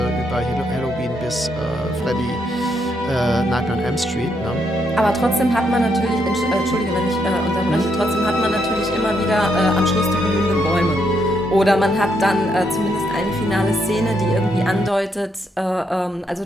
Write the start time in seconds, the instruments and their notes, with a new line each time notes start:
Already playing: double bass section D#2, harp D#3 A3 B3 F#4 B4, cello section F#3, french horn section A3 B4, violin section A4 F#5, viola section D#5, flute F#5
0.31 viola section B4
0.72 cello section E3, viola section C5, flute E5, violin section E5
1.12 cello section D#3, violin section A4 D#5, viola section B4, flute D#5
1.58 viola section A4
1.84 harp E3
1.88 harp G3 E4
1.98 french horn section G3, viola section G4, harp B4, flute B5
2.02 double bass section E2, cello section B3, violin section G4 B5, french horn section B4
2.41 viola section B4
3.17 cello section G3, flute G5, violin section G5
3.57 cello section F#3, viola section A4, flute F#5, violin section F#5
3.99 viola section B4
4.21 harp E3 G3
4.30 harp C#4
4.35 harp A#4, flute E5
4.39 double bass section E2, cello section E3, violin section G4 E5, french horn section A#4, viola section C#5
5.19 cello section G3, violin section G4 G5, viola section C5, flute G5
5.62 viola section A#4
6.05 cello section C4, viola section A4, flute C6, violin section C6
6.49 viola section G4
6.70 harp E3
6.74 harp G3
6.79 harp B3
6.83 harp B4
6.87 double bass section E2, french horn section G3 B4, cello section B3, violin section G4 B5, viola section B4, flute B5
7.75 cello section E4, violin section G4 E6, viola section A4, flute E6
8.18 viola section G4
8.56 double bass section G1, viola section C5
8.96 viola section B4
9.15 harp F#2
9.20 harp A3
9.25 harp D#4
9.29 harp A4
9.34 double bass section F#1, french horn section F#3, cello section D#4, violin section A4 D#6, viola section D#5, flute D#6
9.75 viola section C#5
10.14 french horn section A4, viola section B4
10.53 cello section C#4, viola section A4, flute C#6, violin section C#6
10.95 cello section B3, viola section G#4, flute B5, violin section B5
11.37 viola section A4
11.60 harp G2 B3
11.68 harp E4
11.72 harp G4
11.78 double bass section G1, french horn section E3 G4, cello section A3, violin section E4 A5, flute A5
12.60 cello section B3, violin section E4 B5, viola section G4, flute B5
13.03 viola section B4
13.28 harp A2
13.33 harp C4
13.37 harp E4
13.41 harp F#4
13.46 double bass section A1, cello section A3, violin section E4 A5, french horn section F#4, viola section D5, flute A5
13.58 flute B5
13.67 flute A5
13.73 flute B5
13.81 flute A5
13.88 flute B5
13.95 viola section C5, flute A5
14.22 harp B2 B3
14.31 harp E4
14.35 harp F#4
14.40 double bass section B1, cello section F#3, violin section E4 F#5, viola section B4, flute F#5